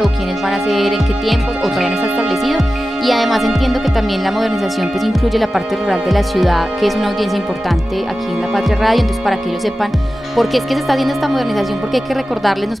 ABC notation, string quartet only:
X:1
M:4/4
L:1/8
Q:1/4=94
K:Db
V:1 name="String quartet"
[DAef]8- | [DAef]8 | [CABe]8 | [B,FAd]6- [B,FAd] [D,DFe]- |
[D,DFe]8 |]